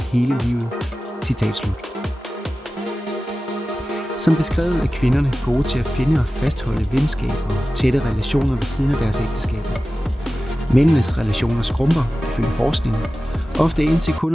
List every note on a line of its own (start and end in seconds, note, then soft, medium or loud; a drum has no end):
0.00 0.28 F1 medium
0.00 0.28 G#3 medium
0.00 0.28 F4 medium
0.00 0.28 G4 medium
0.00 0.28 A#4 medium
0.00 0.28 C5 medium
0.10 closed hi-hat soft
0.14 closed hi-hat medium
0.19 closed hi-hat soft
0.23 closed hi-hat medium
0.26 closed hi-hat medium
0.30 0.69 F1 loud
0.30 0.69 G#3 medium
0.30 0.69 F4 medium
0.30 0.69 G4 medium
0.30 0.69 A#4 medium
0.30 0.69 F5 medium
0.40 kick loud
0.40 snare medium
0.40 closed hi-hat medium
0.60 closed hi-hat medium
0.71 0.90 F1 loud
0.71 0.81 G#3 medium
0.71 0.81 F4 medium
0.71 0.82 G4 medium
0.71 0.81 A#4 medium
0.71 0.81 D#5 loud
0.81 kick medium
0.81 snare medium
0.81 closed hi-hat medium
0.92 1.20 F1 loud
0.92 1.20 G#3 medium
0.92 1.20 F4 medium
0.92 1.20 G4 medium
0.92 1.20 A#4 medium
0.92 1.20 D#5 loud
0.92 cross-stick medium
0.92 closed hi-hat medium
1.01 closed hi-hat soft
1.05 closed hi-hat medium
1.08 closed hi-hat medium
1.22 1.41 F1 loud
1.22 1.40 G#3 medium
1.22 1.40 F4 medium
1.22 1.40 G4 medium
1.22 1.40 A#4 medium
1.22 1.40 D#5 medium
1.22 kick medium
1.22 snare medium
1.22 closed hi-hat medium
1.42 1.61 F1 loud
1.42 1.61 G#3 medium
1.42 1.61 F4 medium
1.42 1.61 G4 medium
1.42 1.61 A#4 medium
1.42 1.61 D#5 loud
1.42 snare medium
1.42 closed hi-hat medium
1.63 1.93 F1 medium
1.63 1.92 G#3 medium
1.63 1.92 F4 medium
1.63 1.92 G4 medium
1.63 1.92 A#4 medium
1.63 1.92 C5 medium
1.63 kick medium
1.63 snare medium
1.63 closed hi-hat medium
1.74 closed hi-hat soft
1.79 closed hi-hat medium
1.84 snare medium
1.84 closed hi-hat soft
1.87 closed hi-hat medium
1.91 closed hi-hat medium
1.95 2.02 F1 loud
1.95 2.03 G#3 medium
1.95 2.03 F4 medium
1.95 2.03 G4 medium
1.95 2.03 A#4 medium
1.95 2.03 F5 medium
2.04 2.23 F1 medium
2.04 2.23 G#3 medium
2.04 2.23 F4 medium
2.04 2.22 G4 medium
2.04 2.23 A#4 medium
2.04 2.23 D#5 medium
2.04 kick loud
2.04 snare medium
2.04 closed hi-hat medium
2.25 2.43 F1 medium
2.25 2.43 G#3 medium
2.25 2.43 F4 medium
2.25 2.43 G4 medium
2.25 2.43 A#4 medium
2.25 2.43 D#5 loud
2.25 snare medium
2.25 closed hi-hat medium
2.45 2.75 F1 loud
2.45 2.74 G#3 medium
2.45 2.74 F4 medium
2.45 2.74 A#4 medium
2.45 2.74 C5 medium
2.45 kick loud
2.45 snare medium
2.45 closed hi-hat medium
2.56 closed hi-hat medium
2.66 snare medium
2.66 closed hi-hat soft
2.69 closed hi-hat medium
2.73 closed hi-hat medium
2.77 2.85 G#3 medium
2.77 2.85 F4 medium
2.77 2.85 G4 medium
2.77 2.85 A#4 medium
2.77 2.85 F5 medium
2.86 3.05 G#3 medium
2.86 3.05 F4 medium
2.86 3.05 G4 medium
2.86 3.05 A#4 medium
2.86 3.05 D#5 medium
3.07 3.25 G#3 medium
3.07 3.25 F4 medium
3.07 3.25 G4 medium
3.07 3.25 A#4 medium
3.07 3.25 D#5 loud
3.27 3.46 G#3 medium
3.27 3.46 F4 medium
3.27 3.46 G4 medium
3.27 3.46 A#4 medium
3.27 3.46 D#5 medium
3.48 3.66 G#3 medium
3.48 3.66 F4 medium
3.48 3.66 G4 medium
3.48 3.66 A#4 medium
3.48 3.66 D#5 loud
3.68 3.87 G#3 medium
3.68 3.87 F4 medium
3.68 3.87 G4 medium
3.68 3.87 A#4 medium
3.68 3.87 D#5 medium
3.89 4.07 G#3 medium
3.89 4.07 F4 medium
3.89 4.07 G4 medium
3.89 4.07 A#4 medium
3.89 4.07 D#5 loud
4.10 4.28 G#3 medium
4.10 4.28 F4 medium
4.10 4.28 G4 medium
4.10 4.28 A#4 medium
4.10 4.28 D#5 medium
4.30 4.48 G#3 medium
4.30 4.48 F4 medium
4.30 4.48 G4 medium
4.30 4.48 A#4 medium
4.30 4.48 D#5 loud
4.30 high tom medium
4.41 mid tom medium
4.51 4.69 F1 loud
4.51 4.69 G#3 medium
4.51 4.69 F4 medium
4.51 4.69 G4 medium
4.51 4.69 D#5 medium
4.51 kick loud
4.51 closed hi-hat medium
4.51 crash loud
4.71 4.90 F1 loud
4.71 4.90 G#3 loud
4.71 4.90 F4 medium
4.71 4.90 G4 medium
4.71 4.90 A#4 medium
4.71 4.90 D#5 loud
4.71 closed hi-hat medium
4.82 kick medium
4.92 5.21 F1 loud
4.92 5.21 G#3 medium
4.92 5.21 F4 medium
4.92 5.21 G4 medium
4.92 5.21 A#4 medium
4.92 5.21 C5 medium
4.92 closed hi-hat medium
5.03 closed hi-hat medium
5.12 kick loud
5.12 closed hi-hat soft
5.16 closed hi-hat medium
5.19 closed hi-hat medium
5.23 5.62 F1 medium
5.23 5.62 G#3 medium
5.23 5.62 F4 medium
5.23 5.62 G4 medium
5.23 5.62 A#4 medium
5.23 5.62 F5 medium
5.33 snare loud
5.33 closed hi-hat medium
5.54 closed hi-hat medium
5.64 5.83 F1 loud
5.64 5.75 G#3 medium
5.64 5.75 F4 medium
5.64 5.75 G4 medium
5.64 5.75 A#4 medium
5.64 5.75 D#5 loud
5.74 closed hi-hat medium
5.85 6.13 F1 loud
5.85 6.13 G#3 medium
5.85 6.13 F4 medium
5.85 6.13 G4 medium
5.85 6.13 A#4 medium
5.85 6.13 D#5 loud
5.85 closed hi-hat medium
5.95 closed hi-hat medium
5.95 open hi-hat medium
6.02 closed hi-hat medium
6.15 6.34 F1 loud
6.15 6.33 G#3 medium
6.15 6.33 F4 medium
6.15 6.33 G4 medium
6.15 6.33 A#4 medium
6.15 6.33 D#5 loud
6.15 kick loud
6.15 closed hi-hat medium
6.36 6.54 F1 loud
6.36 6.54 G#3 loud
6.36 6.54 F4 medium
6.36 6.54 G4 medium
6.36 6.54 A#4 medium
6.36 6.54 D#5 loud
6.36 closed hi-hat medium
6.47 kick medium
6.47 cross-stick medium
6.56 6.86 F1 loud
6.56 6.85 G#3 medium
6.56 6.85 F4 medium
6.56 6.85 G4 medium
6.56 6.85 A#4 medium
6.56 6.85 C5 medium
6.56 closed hi-hat medium
6.67 closed hi-hat medium
6.77 kick loud
6.77 closed hi-hat soft
6.80 closed hi-hat medium
6.84 closed hi-hat medium
6.88 7.27 F1 loud
6.88 7.26 G#3 medium
6.88 7.26 F4 medium
6.88 7.26 G4 medium
6.88 7.26 A#4 medium
6.88 7.26 F5 medium
6.97 snare loud
6.97 closed hi-hat medium
7.18 closed hi-hat medium
7.29 7.47 F1 loud
7.29 7.39 G#3 medium
7.29 7.39 F4 medium
7.29 7.39 G4 medium
7.29 7.39 A#4 medium
7.29 7.39 D#5 loud
7.38 closed hi-hat medium
7.50 7.78 F1 loud
7.50 7.77 G#3 medium
7.50 7.77 F4 medium
7.50 7.77 G4 medium
7.50 7.77 A#4 medium
7.50 7.77 D#5 loud
7.50 closed hi-hat medium
7.59 closed hi-hat medium
7.59 open hi-hat medium
7.66 closed hi-hat medium
7.79 7.98 F1 loud
7.79 7.98 G#3 medium
7.79 7.98 F4 medium
7.79 7.98 G4 medium
7.79 7.98 A#4 medium
7.79 7.98 D#5 medium
7.79 kick loud
7.79 closed hi-hat medium
8.00 8.19 F1 loud
8.00 8.18 G#3 loud
8.00 8.18 F4 medium
8.00 8.18 G4 medium
8.00 8.18 A#4 medium
8.00 8.18 D#5 loud
8.00 closed hi-hat medium
8.11 kick medium
8.21 8.50 F1 loud
8.21 8.50 G#3 medium
8.21 8.50 F4 medium
8.21 8.50 G4 medium
8.21 8.50 A#4 medium
8.21 8.50 C5 medium
8.21 closed hi-hat medium
8.32 closed hi-hat medium
8.41 kick loud
8.41 closed hi-hat soft
8.45 closed hi-hat medium
8.48 closed hi-hat medium
8.52 8.91 F1 loud
8.52 8.91 G#3 medium
8.52 8.91 F4 medium
8.52 8.91 G4 medium
8.52 8.91 A#4 medium
8.52 8.91 F5 medium
8.62 snare loud
8.62 closed hi-hat medium
8.82 closed hi-hat medium
8.93 9.12 F1 medium
8.93 9.03 G#3 medium
8.93 9.03 F4 medium
8.93 9.03 G4 medium
8.93 9.03 A#4 medium
8.93 9.03 D#5 loud
9.03 closed hi-hat medium
9.14 9.42 F1 loud
9.14 9.42 G#3 loud
9.14 9.42 F4 medium
9.14 9.42 G4 medium
9.14 9.42 A#4 medium
9.14 9.42 D#5 loud
9.14 closed hi-hat medium
9.23 closed hi-hat medium
9.23 open hi-hat medium
9.30 closed hi-hat medium
9.44 9.63 F1 loud
9.44 9.62 G#3 medium
9.44 9.62 F4 medium
9.44 9.62 G4 medium
9.44 9.62 A#4 medium
9.44 9.62 D#5 medium
9.44 kick loud
9.44 closed hi-hat medium
9.64 9.83 F1 loud
9.64 9.83 G#3 medium
9.64 9.83 F4 medium
9.64 9.83 G4 medium
9.64 9.83 A#4 medium
9.64 9.83 D#5 loud
9.64 closed hi-hat medium
9.76 kick medium
9.76 cross-stick medium
9.85 10.14 F1 medium
9.85 10.14 G#3 medium
9.85 10.14 F4 medium
9.85 10.14 G4 medium
9.85 10.14 A#4 medium
9.85 10.14 C5 medium
9.85 closed hi-hat medium
9.96 closed hi-hat medium
10.06 kick loud
10.06 closed hi-hat soft
10.09 closed hi-hat medium
10.12 closed hi-hat medium
10.16 10.45 F1 loud
10.16 10.45 G#3 medium
10.16 10.45 F4 medium
10.16 10.45 G4 medium
10.16 10.45 A#4 medium
10.16 10.45 F5 medium
10.26 snare loud
10.26 closed hi-hat medium
10.47 10.86 F1 loud
10.47 10.85 G#3 loud
10.47 10.85 F4 medium
10.47 10.85 G4 medium
10.47 10.85 A#4 medium
10.47 10.85 F5 loud
10.47 closed hi-hat medium
10.67 closed hi-hat medium
10.78 closed hi-hat medium
10.88 11.10 F2 loud
10.88 11.06 G#3 loud
10.88 11.06 F4 medium
10.88 11.06 G4 medium
10.88 11.06 A#4 medium
10.88 11.06 G5 loud
10.88 closed hi-hat medium
10.88 open hi-hat medium
10.95 closed hi-hat medium
11.08 11.27 D#1 loud
11.08 11.27 A#3 medium
11.08 11.27 D#4 medium
11.08 11.27 G4 medium
11.08 11.27 C#5 medium
11.08 11.27 D#5 medium
11.08 kick loud
11.08 closed hi-hat medium
11.29 11.47 D#1 medium
11.29 11.47 A#3 loud
11.29 11.47 D#4 medium
11.29 11.47 G4 medium
11.29 11.47 C#5 medium
11.29 11.47 D#5 loud
11.29 closed hi-hat medium
11.40 kick medium
11.49 11.79 D#1 loud
11.49 11.78 A#3 medium
11.49 11.78 D#4 medium
11.49 11.78 G4 medium
11.49 11.78 C#5 medium
11.49 11.78 D#5 medium
11.49 closed hi-hat medium
11.61 closed hi-hat medium
11.70 kick loud
11.70 closed hi-hat soft
11.74 closed hi-hat medium
11.77 12.19 D#4 medium
11.77 12.19 C#5 medium
11.77 closed hi-hat medium
11.81 12.20 D#1 loud
11.81 12.19 A#3 medium
11.81 12.19 G4 medium
11.81 12.19 F5 medium
11.91 snare loud
11.91 closed hi-hat medium
12.11 closed hi-hat medium
12.22 12.41 D#1 medium
12.22 12.32 A#3 medium
12.22 12.32 D#4 medium
12.22 12.32 G4 medium
12.22 12.32 C#5 medium
12.22 12.32 D#5 loud
12.32 closed hi-hat medium
12.43 12.71 D#1 loud
12.43 12.70 A#3 medium
12.43 12.70 D#4 medium
12.43 12.70 G4 medium
12.43 12.70 C#5 medium
12.43 12.70 D#5 loud
12.43 closed hi-hat medium
12.52 closed hi-hat medium
12.52 open hi-hat medium
12.59 closed hi-hat medium
12.73 12.91 D#1 loud
12.73 12.91 A#3 medium
12.73 12.91 D#4 medium
12.73 12.91 G4 medium
12.73 12.91 C#5 medium
12.73 12.91 D#5 medium
12.73 kick loud
12.73 closed hi-hat medium
12.93 13.12 D#1 loud
12.93 13.12 A#3 loud
12.93 13.12 D#4 medium
12.93 13.12 G4 medium
12.93 13.12 C#5 medium
12.93 13.12 D#5 loud
12.93 closed hi-hat medium
13.04 kick medium
13.04 cross-stick medium
13.14 13.43 D#1 loud
13.14 13.43 A#3 medium
13.14 13.43 D#4 medium
13.14 13.43 G4 medium
13.14 13.43 C#5 medium
13.14 13.43 D#5 medium
13.14 closed hi-hat medium
13.25 closed hi-hat medium
13.34 kick loud
13.34 closed hi-hat soft
13.38 closed hi-hat medium
13.41 closed hi-hat medium
13.45 13.84 D#1 loud
13.45 13.84 A#3 medium
13.45 13.84 D#4 medium
13.45 13.84 G4 medium
13.45 13.84 C#5 medium
13.45 13.84 F5 medium
13.55 snare loud
13.55 closed hi-hat medium
13.76 closed hi-hat medium
13.87 14.05 D#1 loud
13.87 13.97 A#3 medium
13.87 13.97 D#4 medium
13.87 13.97 G4 medium
13.87 13.97 C#5 medium
13.87 13.97 D#5 loud
13.96 closed hi-hat medium
14.07 14.18 D#2 loud
14.07 14.18 A#3 medium
14.07 14.18 D#4 medium
14.07 14.18 G4 medium
14.07 14.18 C#5 medium
14.07 14.18 D#5 loud
14.07 closed hi-hat medium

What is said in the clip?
hele livet, citat slut. Som beskrevet er kvinderne gode til at finde og fastholde venskaber og tætte relationer ved siden af deres ægteskaber. Mændenes relationer skrumper, ifølge forskningen, ofte indtil kun